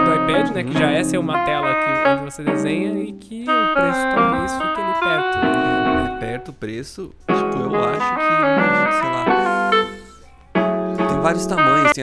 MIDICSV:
0, 0, Header, 1, 3, 480
1, 0, Start_track
1, 0, Tempo, 426439
1, 34, Time_signature, 4, 2, 24, 8
1, 13418, End_track
2, 0, Start_track
2, 0, Title_t, "Tenor saxophone"
2, 0, Program_c, 0, 66
2, 0, Note_on_c, 0, 63, 68
2, 339, Note_off_c, 0, 63, 0
2, 377, Note_on_c, 0, 61, 59
2, 516, Note_off_c, 0, 61, 0
2, 1505, Note_on_c, 0, 65, 74
2, 1828, Note_on_c, 0, 63, 79
2, 1845, Note_off_c, 0, 65, 0
2, 2292, Note_off_c, 0, 63, 0
2, 2304, Note_on_c, 0, 61, 79
2, 2393, Note_off_c, 0, 61, 0
2, 3913, Note_on_c, 0, 63, 67
2, 4193, Note_off_c, 0, 63, 0
2, 4222, Note_on_c, 0, 61, 62
2, 4386, Note_on_c, 0, 60, 67
2, 4403, Note_off_c, 0, 61, 0
2, 4685, Note_off_c, 0, 60, 0
2, 4692, Note_on_c, 0, 58, 73
2, 4871, Note_on_c, 0, 60, 66
2, 4888, Note_off_c, 0, 58, 0
2, 5171, Note_off_c, 0, 60, 0
2, 5178, Note_on_c, 0, 63, 65
2, 5347, Note_on_c, 0, 64, 75
2, 5364, Note_off_c, 0, 63, 0
2, 5636, Note_off_c, 0, 64, 0
2, 5643, Note_on_c, 0, 65, 76
2, 5828, Note_on_c, 0, 66, 76
2, 5845, Note_off_c, 0, 65, 0
2, 7254, Note_off_c, 0, 66, 0
2, 8703, Note_on_c, 0, 56, 64
2, 8989, Note_off_c, 0, 56, 0
2, 9001, Note_on_c, 0, 59, 69
2, 9191, Note_on_c, 0, 63, 76
2, 9208, Note_off_c, 0, 59, 0
2, 9491, Note_on_c, 0, 61, 77
2, 9507, Note_off_c, 0, 63, 0
2, 9667, Note_on_c, 0, 62, 72
2, 9684, Note_off_c, 0, 61, 0
2, 9974, Note_on_c, 0, 63, 72
2, 9991, Note_off_c, 0, 62, 0
2, 10144, Note_on_c, 0, 64, 71
2, 10161, Note_off_c, 0, 63, 0
2, 10450, Note_off_c, 0, 64, 0
2, 10466, Note_on_c, 0, 66, 87
2, 10642, Note_on_c, 0, 65, 77
2, 10659, Note_off_c, 0, 66, 0
2, 10932, Note_off_c, 0, 65, 0
2, 10939, Note_on_c, 0, 69, 77
2, 11030, Note_off_c, 0, 69, 0
2, 13026, Note_on_c, 0, 63, 80
2, 13310, Note_off_c, 0, 63, 0
2, 13333, Note_on_c, 0, 62, 92
2, 13418, Note_off_c, 0, 62, 0
2, 13418, End_track
3, 0, Start_track
3, 0, Title_t, "Hollow-body jazz guitar"
3, 0, Program_c, 1, 26
3, 0, Note_on_c, 1, 49, 50
3, 0, Note_on_c, 1, 53, 53
3, 0, Note_on_c, 1, 60, 57
3, 0, Note_on_c, 1, 63, 62
3, 486, Note_off_c, 1, 49, 0
3, 490, Note_off_c, 1, 53, 0
3, 493, Note_off_c, 1, 60, 0
3, 495, Note_off_c, 1, 63, 0
3, 841, Note_on_c, 1, 49, 49
3, 849, Note_on_c, 1, 53, 47
3, 853, Note_on_c, 1, 60, 51
3, 853, Note_on_c, 1, 63, 54
3, 1448, Note_off_c, 1, 49, 0
3, 1451, Note_off_c, 1, 53, 0
3, 1453, Note_off_c, 1, 60, 0
3, 1453, Note_off_c, 1, 63, 0
3, 2777, Note_on_c, 1, 45, 51
3, 2780, Note_on_c, 1, 55, 52
3, 2782, Note_on_c, 1, 61, 53
3, 2786, Note_on_c, 1, 63, 51
3, 3376, Note_off_c, 1, 45, 0
3, 3378, Note_off_c, 1, 55, 0
3, 3379, Note_off_c, 1, 61, 0
3, 3381, Note_off_c, 1, 63, 0
3, 4685, Note_on_c, 1, 44, 49
3, 4685, Note_on_c, 1, 58, 55
3, 4687, Note_on_c, 1, 53, 50
3, 4693, Note_on_c, 1, 60, 54
3, 4827, Note_off_c, 1, 44, 0
3, 4827, Note_off_c, 1, 58, 0
3, 4828, Note_off_c, 1, 53, 0
3, 4831, Note_off_c, 1, 60, 0
3, 6104, Note_on_c, 1, 47, 55
3, 6109, Note_on_c, 1, 51, 51
3, 6112, Note_on_c, 1, 60, 56
3, 6113, Note_on_c, 1, 57, 57
3, 6559, Note_off_c, 1, 47, 0
3, 6562, Note_off_c, 1, 51, 0
3, 6564, Note_off_c, 1, 57, 0
3, 6564, Note_off_c, 1, 60, 0
3, 6585, Note_on_c, 1, 47, 46
3, 6588, Note_on_c, 1, 51, 50
3, 6591, Note_on_c, 1, 57, 51
3, 6599, Note_on_c, 1, 60, 53
3, 6738, Note_off_c, 1, 47, 0
3, 6739, Note_off_c, 1, 51, 0
3, 6740, Note_off_c, 1, 57, 0
3, 6744, Note_off_c, 1, 60, 0
3, 8201, Note_on_c, 1, 52, 50
3, 8209, Note_on_c, 1, 56, 59
3, 8210, Note_on_c, 1, 61, 56
3, 8214, Note_on_c, 1, 66, 61
3, 8935, Note_off_c, 1, 52, 0
3, 8940, Note_off_c, 1, 56, 0
3, 8940, Note_off_c, 1, 61, 0
3, 8942, Note_off_c, 1, 66, 0
3, 9640, Note_on_c, 1, 44, 57
3, 9651, Note_on_c, 1, 54, 56
3, 9656, Note_on_c, 1, 59, 55
3, 9659, Note_on_c, 1, 62, 59
3, 9926, Note_off_c, 1, 44, 0
3, 9932, Note_off_c, 1, 54, 0
3, 9934, Note_off_c, 1, 59, 0
3, 9936, Note_off_c, 1, 62, 0
3, 10427, Note_on_c, 1, 55, 48
3, 10436, Note_on_c, 1, 59, 55
3, 10438, Note_on_c, 1, 65, 55
3, 10449, Note_on_c, 1, 69, 58
3, 11042, Note_off_c, 1, 55, 0
3, 11046, Note_off_c, 1, 59, 0
3, 11047, Note_off_c, 1, 65, 0
3, 11053, Note_off_c, 1, 69, 0
3, 11877, Note_on_c, 1, 54, 71
3, 11879, Note_on_c, 1, 64, 67
3, 11880, Note_on_c, 1, 57, 64
3, 11888, Note_on_c, 1, 68, 67
3, 12325, Note_off_c, 1, 54, 0
3, 12326, Note_off_c, 1, 64, 0
3, 12327, Note_off_c, 1, 57, 0
3, 12331, Note_off_c, 1, 68, 0
3, 12359, Note_on_c, 1, 54, 61
3, 12368, Note_on_c, 1, 57, 69
3, 12372, Note_on_c, 1, 64, 70
3, 12378, Note_on_c, 1, 68, 64
3, 12967, Note_off_c, 1, 54, 0
3, 12971, Note_off_c, 1, 57, 0
3, 12974, Note_off_c, 1, 64, 0
3, 12977, Note_off_c, 1, 68, 0
3, 13418, End_track
0, 0, End_of_file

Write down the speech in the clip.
o do iPad, né? Uhum. Que já é ser uma tela que, onde você desenha e que o preço talvez fique ali perto, né? É, é perto o preço. Tipo, eu acho que uma de, sei lá. Tem vários tamanhos, tem